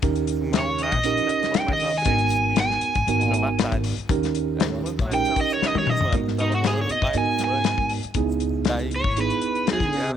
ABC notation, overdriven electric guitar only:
X:1
M:4/4
L:1/16
Q:"Swing 16ths" 1/4=118
K:G#m
V:1 name="Overdriven electric guitar"
z4 c2 d6 =g d2 ^g- | g4 g8 z4 | z8 =g2 d c d c d2 | z2 D F G c d2 g2 g4 z2 |
z6 c2 B4 G4 |]